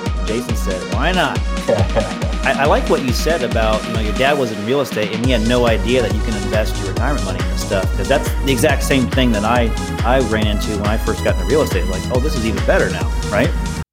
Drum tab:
CC |----------------|----------------|----------------|x---------------|
RD |----------------|----------------|----------------|----------------|
HH |xxoxx-oxxxoxxxox|xxoxx-oxxxoxx-ox|xxoxxxox--------|xxoxx-oxxxoxx-ox|
CP |----------------|----------------|----------------|----x-------x---|
SD |o-o-o-o-o-o-o-o-|oooooooooooooooo|oooooooo-----ooo|----------------|
BD |o---o---o---o---|o---o---o---o---|o---o-----------|o---o---o---o---|

CC |----------------|----------------|----------------|----------------|
RD |----------------|----------------|----------------|--x---x---x---x-|
HH |xxoxx-oxxxoxx-ox|xxoxx-oxxxoxx-ox|xxoxx-oxxxoxx-ox|xxoxx-oxxxoxx-ox|
CP |----x------xx---|----x-------x---|----x------xx---|----x-------x---|
SD |----------------|----------------|----------------|----------------|
BD |o---o---o---o---|o---o---o---o---|o---o---o---o---|o---o---o---o---|